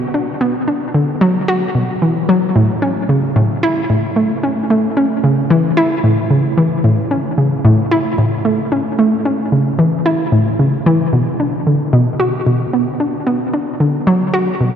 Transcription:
0.14 D4
0.41 B3
0.68 D4
0.94 D3
1.21 F#3
1.48 F#4
1.75 B2
2.02 E3
2.29 F#3
2.56 A2
2.82 C#4
3.09 C#3
3.36 A2
3.63 E4
3.90 A2
4.16 A3
4.43 C#4
4.70 A3
4.97 C#4
5.24 C#3
5.50 E3
5.77 E4
6.04 A2
6.30 C#3
6.58 E3
6.84 A2
7.11 C#4
7.38 C#3
7.65 A2
7.91 E4
8.18 A2
8.45 A3
8.72 C#4
8.99 A3
9.25 C#4
9.52 C#3
9.79 E3
10.06 E4
10.32 A2
10.59 C#3
10.86 E3
11.13 B2
11.40 D4
11.67 D3
11.93 B2
12.20 F#4
12.47 B2
12.73 B3
13.00 D4
13.27 B3
13.54 D4
13.80 D3
14.07 F#3
14.34 F#4
14.61 B2

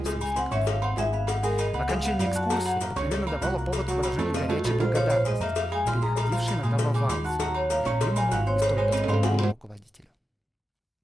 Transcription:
Already playing: C#2
0.05 G#3 G#4 G#5, cowbell, low agogo, maracas
0.21 G#5, low agogo, maracas
0.36 C4 C5 F#5 C6, cowbell, low timbale, maracas
0.51 G#1 C#4 C#5 E5 C#6, cowbell, low agogo, maracas
0.66 F5, cowbell, low agogo, maracas
0.81 C4 C5 F#5 C6, low agogo
0.97 G#1 G#4 E5 G#5 G#6, cowbell, low timbale, maracas
1.12 B3 B4 F5 B5, maracas
1.27 F#5, cowbell, low agogo, maracas
1.43 G#3 G#4 A#4 G#5, low agogo, maracas
1.58 D#5, cowbell, low timbale, low agogo, maracas
1.73 C#2 B3 B4 F#5 B5, low agogo, maracas
1.89 G#3 G#4 F5 G#5, cowbell, maracas
2.00 F#5
2.05 B3 B4 B5, low agogo, maracas
2.11 F5
2.19 F#2 D5, cowbell, low timbale, low agogo, maracas
2.35 F#4 F#5 A5 F#6, maracas
2.50 F#3 F#4 F#5 A#5, cowbell, low agogo, maracas
2.66 F#5, low agogo
2.81 A#3 A#4 A#5, cowbell, low timbale, maracas
2.96 C#2 C#4 C#5 C#6, cowbell, low agogo, maracas
3.11 cowbell, low agogo, maracas
3.26 A#3 A#4 A#5, low agogo
3.42 C2 F#4 F#5 F#6, cowbell, low timbale, maracas
3.57 A#3 A#4 A#5, maracas
3.73 cowbell, low agogo, maracas
3.88 F#3 F#4 F#5, low agogo, maracas
4.03 cowbell, low timbale, low agogo, maracas
4.18 F2 A3 A4 A5, high timbale, low agogo, maracas
4.34 F3 F4 D#5 F5, cowbell, high timbale, maracas
4.48 A3 F#4 A4 A5, low timbale, low agogo
4.64 A#1 A4, cowbell, low timbale, low agogo, maracas
4.80 F4 C5 F5 F6, low timbale, maracas
4.95 F3 F4 C#5 F5, cowbell, low agogo, maracas
5.10 C5, low agogo, maracas
5.25 G#3 G#4 D#5 G#5, cowbell, low timbale, maracas
5.40 F2 A#3 A#4 E5 A#5, cowbell, low agogo, maracas
5.56 F5, cowbell, low agogo, maracas
5.71 G#3 G#4 G#5, low agogo
5.86 A#1 F4 F5 C6 F6, cowbell, low timbale, maracas
6.02 G#3 G#4 G#5 A#5, maracas
6.16 cowbell, low agogo, maracas
6.32 F3 F4 F5, low agogo, maracas
6.47 cowbell, low timbale, low agogo, maracas
6.63 A#2 G#3 G#4 G#5, low agogo, maracas
6.78 F3 F4 F5, cowbell, maracas
6.94 G#3 G#4 G#5 D6, low agogo
7.08 D#2 C6, cowbell, low timbale, low agogo, maracas
7.24 F#4 F#5 A5 F#6, maracas
7.39 F#3 F#4 F#5 A#5, cowbell, low agogo, maracas
7.55 C#5, low agogo
7.70 A#3 A#4 F5 A#5, cowbell, low timbale, maracas
7.85 A#1 C#4 C#5 A#5 C#6, cowbell, low agogo, maracas
8.01 C6, cowbell, low agogo, maracas
8.16 A#3 A#4 G#5 A#5, low agogo, maracas
8.31 G#1 F#4 F5 F#5 F#6, cowbell, low timbale, maracas
8.46 C4 C5 C#5 C6, maracas
8.62 C5, cowbell, low agogo, maracas
8.77 G#3 G#4 C#5 G#5, low agogo
8.92 D#5, cowbell, high timbale, low agogo, maracas
9.04 G#2, high timbale
9.08 C4 C5 F5 C6, low agogo, maracas
9.14 high timbale
9.23 G#3 G#4 F#5 G#5, cowbell, high bongo, high timbale, maracas
9.34 high timbale
9.39 C4 C5 C6, high bongo, low agogo
9.44 low timbale

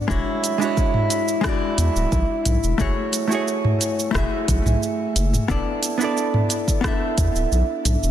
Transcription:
0.08 E1 G#3 D4 E4 F#4 C#5, kick, cabasa
0.44 closed hi-hat, cabasa
0.58 G#3 D4 E4, cabasa
0.63 F#4 C#5
0.77 kick, cabasa
0.94 mid tom
1.10 closed hi-hat, cabasa
1.28 cabasa
1.41 G#3 D4 E4, kick, cross-stick, cabasa
1.47 F#4 D5
1.78 E2, closed hi-hat, cabasa
1.96 D1, cabasa
2.12 B1, kick, cabasa
2.45 B1, closed hi-hat, mid tom, cabasa
2.63 E1, cabasa
2.78 F#1 A3 E4 F#4 G#4 C#5, kick, cabasa
3.13 closed hi-hat, cabasa
3.28 A3 E4 F#4
3.32 G#4 C#5, cabasa
3.48 cabasa
3.65 mid tom
3.81 closed hi-hat, cabasa
3.99 cabasa
4.11 E1 A3 E4 F#4, kick, cross-stick
4.16 G#4 E5, cabasa
4.48 B1, kick, closed hi-hat, cabasa
4.65 B1, mid tom, cabasa
4.83 cabasa
5.16 F#1, closed hi-hat, cabasa
5.33 mid tom, cabasa
5.48 E1 B3 D4 E4 A4 D5, kick, cabasa
5.83 closed hi-hat, cabasa
5.98 B3 D4 E4, cabasa
6.03 A4 D5
6.17 cabasa
6.34 mid tom
6.50 closed hi-hat, cabasa
6.68 kick, cabasa
6.81 B3 D4 E4, kick, cross-stick, cabasa
6.86 A4 E5
7.18 E2, kick, closed hi-hat, cabasa
7.36 D1, cabasa
7.52 B1, cabasa
7.85 B1, closed hi-hat, mid tom, cabasa
8.03 E1, cabasa

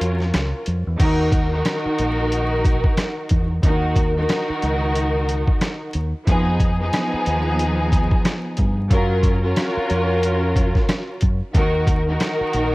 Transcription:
Already playing: C#4 F4 F#4 A#4
0.01 F2, closed hi-hat
0.20 snare
0.34 C#2, cross-stick, snare, closed hi-hat
0.66 F2, closed hi-hat
0.87 E2
0.98 D#2 D#3 D#4 F#4 A#4, kick, closed hi-hat, crash
1.32 kick, closed hi-hat
1.52 D#3 D#4 F#4 A#4
1.65 cross-stick, snare, closed hi-hat
1.86 muted fingered electric bass stroke
1.98 A#1, closed hi-hat
2.32 closed hi-hat
2.65 kick, closed hi-hat
2.84 kick
2.97 cross-stick, snare, closed hi-hat
3.29 E2, kick, closed hi-hat
3.63 D#2 D#3 D#4 F#4 A#4, kick, closed hi-hat
3.96 kick, closed hi-hat
4.16 D#3 D#4 F#4 A#4
4.29 cross-stick, snare, closed hi-hat
4.50 muted fingered electric bass stroke
4.62 C#2, closed hi-hat
4.95 closed hi-hat
5.29 closed hi-hat
5.48 kick
5.61 cross-stick, snare, closed hi-hat
5.93 D#2, closed hi-hat
6.26 F2 F3 B3 D#4 G#4, kick, closed hi-hat
6.60 kick, closed hi-hat
6.79 F3 B3 D#4 G#4
6.93 cross-stick, snare, closed hi-hat
7.13 muted fingered electric bass stroke
7.26 D#2, closed hi-hat
7.59 closed hi-hat
7.92 kick, closed hi-hat
8.11 kick
8.25 cross-stick, snare, closed hi-hat
8.57 G2, kick, closed hi-hat
8.90 F#2 F#3 C#4 F4 A#4, kick, closed hi-hat
9.23 kick, closed hi-hat
9.42 C#4 F4 F#4 A#4
9.56 cross-stick, snare, closed hi-hat
9.77 muted fingered electric bass stroke
9.90 F2, closed hi-hat
10.23 closed hi-hat
10.56 kick, closed hi-hat
10.75 kick, snare
10.89 cross-stick, snare, closed hi-hat
11.21 F#2, kick, closed hi-hat
11.53 D#2 D#3 D#4 F#4 A#4, kick, closed hi-hat
11.87 kick, closed hi-hat
12.07 D#3 D#4 F#4 A#4
12.20 cross-stick, snare, closed hi-hat
12.41 muted fingered electric bass stroke
12.53 A#1, closed hi-hat

